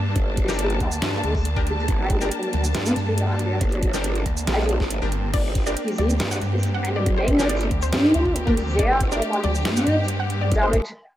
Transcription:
0.00 0.14 G2 medium
0.00 10.82 A#3 medium
0.00 4.43 D4 medium
0.00 5.32 A5 medium
0.16 0.79 G1 loud
0.16 kick loud
0.16 closed hi-hat medium
0.37 kick loud
0.37 closed hi-hat medium
0.48 1.32 D4 medium
0.48 1.32 G4 medium
0.48 1.32 A#4 loud
0.48 snare soft
0.48 shaker medium
0.59 closed hi-hat medium
0.70 closed hi-hat soft
0.80 1.00 D2 loud
0.80 kick medium
0.80 closed hi-hat medium
0.92 shaker medium
1.02 1.22 G2 loud
1.02 snare loud
1.02 closed hi-hat medium
1.24 1.65 D2 loud
1.24 closed hi-hat medium
1.35 kick medium
1.45 closed hi-hat medium
1.56 1.63 D4 medium
1.56 1.63 G4 medium
1.56 1.63 A#4 medium
1.56 kick loud
1.67 1.87 D2 loud
1.67 closed hi-hat medium
1.88 2.30 G1 loud
1.88 kick loud
1.88 closed hi-hat medium
2.10 kick loud
2.10 closed hi-hat medium
2.21 3.91 D4 medium
2.21 3.91 G4 medium
2.21 3.91 A#4 loud
2.21 shaker medium
2.31 closed hi-hat medium
2.43 closed hi-hat soft
2.53 2.73 D2 loud
2.53 closed hi-hat medium
2.64 shaker medium
2.75 2.95 G2 loud
2.75 snare loud
2.75 closed hi-hat medium
2.86 shaker medium
2.96 3.59 G2 loud
2.96 closed hi-hat medium
3.18 closed hi-hat medium
3.39 closed hi-hat medium
3.61 4.24 G1 loud
3.61 kick loud
3.61 closed hi-hat medium
3.72 closed hi-hat soft
3.83 kick loud
3.83 closed hi-hat medium
3.94 4.77 D4 medium
3.94 4.77 G4 medium
3.94 4.77 A#4 loud
3.94 snare soft
3.94 shaker medium
4.04 closed hi-hat medium
4.15 closed hi-hat soft
4.26 4.46 D2 loud
4.26 kick medium
4.26 closed hi-hat medium
4.37 shaker medium
4.47 4.78 A#1 loud
4.47 10.82 C4 medium
4.47 snare loud
4.47 closed hi-hat medium
4.69 closed hi-hat medium
4.80 5.00 G1 loud
4.80 kick medium
4.80 snare soft
4.90 closed hi-hat medium
5.02 5.32 G1 loud
5.02 5.09 D4 medium
5.02 5.09 G4 medium
5.02 5.09 A#4 medium
5.12 closed hi-hat medium
5.34 5.75 G1 loud
5.34 10.82 G4 medium
5.34 5.53 D5 loud
5.34 kick loud
5.34 closed hi-hat medium
5.34 crash medium
5.55 kick loud
5.55 closed hi-hat medium
5.66 7.36 D4 medium
5.66 7.36 G4 medium
5.66 7.36 A#4 loud
5.66 5.86 D5 medium
5.66 shaker medium
5.77 closed hi-hat medium
5.88 closed hi-hat soft
5.98 6.18 D2 loud
5.98 6.18 D5 medium
5.98 closed hi-hat medium
6.10 shaker medium
6.20 6.40 G2 loud
6.20 snare loud
6.20 closed hi-hat medium
6.31 6.57 F#5 medium
6.31 shaker medium
6.42 7.05 G2 loud
6.42 closed hi-hat medium
6.63 closed hi-hat medium
6.74 6.87 F#5 medium
6.85 closed hi-hat medium
6.96 7.09 D5 medium
7.06 7.69 G1 loud
7.06 kick loud
7.06 closed hi-hat medium
7.17 7.37 C5 loud
7.28 kick loud
7.28 closed hi-hat medium
7.39 8.23 D4 medium
7.39 8.23 G4 medium
7.39 8.23 A#4 loud
7.39 snare soft
7.39 shaker medium
7.49 7.69 D5 medium
7.49 closed hi-hat medium
7.61 closed hi-hat soft
7.71 7.91 D2 loud
7.71 kick medium
7.71 closed hi-hat medium
7.82 8.71 C5 medium
7.82 shaker medium
7.93 8.12 G2 loud
7.93 snare loud
7.93 closed hi-hat medium
8.14 8.56 D2 loud
8.14 closed hi-hat medium
8.25 kick medium
8.36 closed hi-hat medium
8.47 8.54 D4 medium
8.47 8.54 G4 medium
8.47 8.54 A#4 medium
8.47 kick loud
8.57 8.77 D2 loud
8.57 closed hi-hat medium
8.79 9.20 G1 loud
8.79 8.99 D5 loud
8.79 kick loud
8.79 closed hi-hat medium
9.01 kick loud
9.01 closed hi-hat medium
9.12 10.82 D4 medium
9.12 10.82 G4 medium
9.12 10.82 A#4 loud
9.12 9.31 D5 loud
9.12 shaker medium
9.22 closed hi-hat medium
9.33 closed hi-hat soft
9.44 9.64 D2 loud
9.44 9.63 D5 loud
9.44 closed hi-hat medium
9.55 shaker medium
9.65 9.85 G2 loud
9.65 snare loud
9.65 closed hi-hat medium
9.76 10.03 F#5 loud
9.76 shaker medium
9.87 10.50 G2 loud
9.87 closed hi-hat medium
10.08 closed hi-hat medium
10.20 10.32 F#5 medium
10.30 closed hi-hat medium
10.41 10.54 D5 medium
10.52 10.82 G1 loud
10.52 kick loud
10.52 closed hi-hat medium
10.63 10.82 C5 medium
10.73 kick loud
10.73 closed hi-hat medium

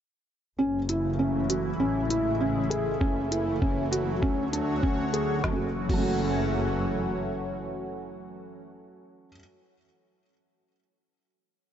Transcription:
0.58 1.77 F#1 medium
0.58 1.78 C#3 medium
0.58 2.99 E3 medium
0.58 1.79 F#3 medium
0.58 5.39 A3 medium
0.58 0.79 C#4 medium
0.58 4.18 E4 medium
0.89 1.09 E4 medium
0.89 closed hi-hat medium
1.19 1.39 C#4 medium
1.49 1.69 F#4 medium
1.49 closed hi-hat medium
1.80 2.98 A1 medium
1.80 4.20 C#3 medium
1.80 3.00 G#3 medium
1.80 2.00 C#4 medium
2.10 2.30 E4 medium
2.10 closed hi-hat medium
2.40 2.60 C#4 medium
2.70 2.90 G#4 medium
2.70 closed hi-hat medium
3.01 4.19 F#1 medium
3.01 4.21 E3 medium
3.01 5.41 F#3 medium
3.01 3.21 C#4 medium
3.01 kick loud
3.31 3.51 E4 medium
3.31 closed hi-hat medium
3.62 3.82 C#4 medium
3.62 kick loud
3.92 4.12 F#4 medium
3.92 closed hi-hat medium
4.22 5.41 D2 medium
4.22 5.43 D3 medium
4.22 4.42 C#4 medium
4.22 5.42 F#4 medium
4.22 5.43 C#5 medium
4.22 kick loud
4.53 4.73 D4 medium
4.53 closed hi-hat medium
4.83 5.03 C#4 medium
4.83 kick loud
5.13 5.33 G#4 medium
5.13 closed hi-hat medium
5.43 5.61 F#1 medium
5.43 8.62 E3 medium
5.43 8.62 F#3 medium
5.43 5.61 F#3 medium
5.43 8.62 A3 medium
5.43 8.62 C#4 medium
5.43 8.62 F#4 medium
5.43 kick loud
5.43 snare medium
5.48 5.63 A3 medium
5.48 5.65 C#4 medium
5.56 5.67 F#4 medium
5.89 7.22 F#1 loud
5.89 9.29 F#3 medium
5.89 9.32 A3 medium
5.89 kick loud
5.89 crash medium
5.97 9.36 C#4 medium
6.01 9.38 F#4 medium

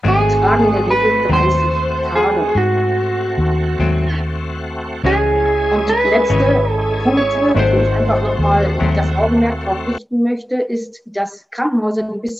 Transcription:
0.04 1.26 G#1 medium
0.04 0.30 G#2 medium
0.04 0.30 F#3 medium
0.04 0.30 A3 medium
0.04 5.02 A3 soft
0.04 5.03 A3 medium
0.04 0.30 C4 medium
0.04 5.02 C4 soft
0.04 5.02 D#4 soft
0.04 5.02 F#4 soft
0.08 0.90 G#4 medium
0.91 1.33 B4 medium
1.29 2.51 D#2 medium
1.29 1.55 G#2 soft
1.29 1.55 F#3 soft
1.29 1.55 A3 medium
1.29 1.55 C4 soft
1.29 2.18 C5 medium
2.15 2.58 G#4 medium
2.55 3.35 G#2 medium
2.55 4.19 F#4 medium
3.38 3.77 D#2 medium
3.79 5.01 D#2 medium
3.79 4.06 G#2 soft
3.79 4.06 F#3 medium
3.79 4.06 A3 medium
3.79 4.05 C4 medium
5.03 6.26 C#2 medium
5.03 5.30 C#3 medium
5.03 5.31 E3 medium
5.03 5.47 F3 medium
5.03 5.31 G#3 medium
5.03 5.47 A3 soft
5.03 5.44 C#4 soft
5.03 7.51 C#4 soft
5.03 5.31 C#4 medium
5.03 7.51 E4 soft
5.03 5.45 G#4 soft
5.03 7.51 G#4 soft
5.03 5.92 G#4 medium
5.03 7.51 C#5 soft
5.45 7.53 G#3 medium
5.45 7.53 C#4 soft
5.45 7.52 E4 soft
5.45 7.53 G#4 medium
5.89 6.71 B4 medium
6.30 7.51 G#1 medium
6.30 6.56 C#3 soft
6.30 6.56 E3 soft
6.30 6.55 G#3 medium
6.30 6.55 C#4 medium
6.71 7.10 A4 medium
7.17 7.58 C#5 medium
7.54 8.35 G#1 medium
7.54 7.80 G#2 medium
7.54 7.80 F#3 medium
7.54 9.98 A3 medium
7.54 7.81 A3 medium
7.54 9.98 C4 medium
7.54 7.81 C4 medium
7.54 9.98 D#4 medium
7.54 9.98 F#4 medium
7.54 9.98 F#4 soft
7.54 9.98 A4 soft
7.54 9.98 C5 soft
7.59 9.20 C5 medium
8.39 8.77 D#2 medium
8.80 9.98 D#2 medium
8.80 9.06 G#2 soft
8.80 9.05 F#3 medium
8.80 9.05 A3 medium
8.80 9.05 C4 medium

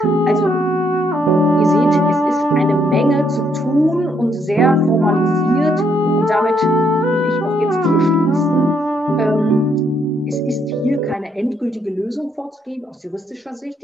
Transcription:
0.03 1.18 E3 medium
0.03 1.18 A3 medium
0.03 1.18 B3 medium
0.03 0.13 C4 medium
0.03 1.19 F#4 medium
0.03 0.47 G#4 loud
0.11 1.22 C#4 medium
0.46 1.14 F#4 loud
1.13 4.16 D4 loud
1.27 1.86 E3 medium
1.27 1.86 G#3 loud
1.27 1.87 D4 loud
1.27 1.87 F#4 loud
1.27 1.87 C#5 medium
1.94 2.10 E3 medium
1.94 2.10 G#3 medium
1.94 2.10 C#4 medium
1.94 2.10 D4 medium
1.94 2.11 F#4 medium
2.51 2.92 D#3 loud
2.51 2.92 A#3 medium
2.51 2.93 C4 medium
2.51 2.93 D4 medium
2.51 2.93 G4 loud
2.91 4.44 D3 medium
2.91 4.44 A3 medium
2.91 4.44 B3 medium
2.91 4.44 F#4 medium
2.91 4.44 C#5 medium
4.57 5.87 E3 loud
4.57 5.87 G#3 loud
4.57 5.88 B3 loud
4.57 5.88 D4 loud
4.57 5.88 F#4 loud
4.98 5.82 F#4 medium
5.80 6.23 G#4 loud
6.05 6.21 E3 medium
6.05 6.21 G#3 medium
6.05 6.21 B3 medium
6.05 6.22 D4 medium
6.05 6.22 G#4 medium
6.21 7.05 A4 loud
6.62 7.76 E3 medium
6.62 7.76 A3 medium
6.62 7.76 B3 medium
6.62 7.76 C#4 medium
6.62 7.77 F#4 medium
7.03 7.41 B4 loud
7.41 7.47 G4 medium
7.41 7.72 G#4 loud
7.70 7.88 F#4 loud
7.85 8.44 E3 loud
7.85 8.44 G#3 medium
7.85 8.45 C#4 medium
7.85 8.45 D4 medium
7.85 8.26 E4 loud
7.85 8.45 F#4 loud
8.27 9.87 D4 medium
8.52 8.68 E3 medium
8.52 8.68 G#3 medium
8.52 8.68 C#4 medium
8.52 8.68 D4 medium
8.52 8.69 E4 medium
9.08 9.49 D#3 medium
9.08 9.50 A#3 medium
9.08 9.50 C4 medium
9.08 9.49 D4 medium
9.08 9.50 G4 medium
9.49 11.01 D3 medium
9.49 11.01 A3 medium
9.49 11.02 B3 medium
9.49 11.02 D4 medium
9.49 11.02 F#4 loud
10.32 10.71 A4 medium
10.32 10.71 C#5 medium
10.72 10.97 B4 medium
10.72 10.97 D5 medium
10.98 11.13 G#4 medium
10.98 11.13 B4 medium

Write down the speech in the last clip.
Also Ihr seht, es ist eine Menge zu tun und sehr formalisiert. Und damit will ich auch jetzt hier schließen. Ähm, es ist hier keine endgültige Lösung vorzugeben aus juristischer Sicht.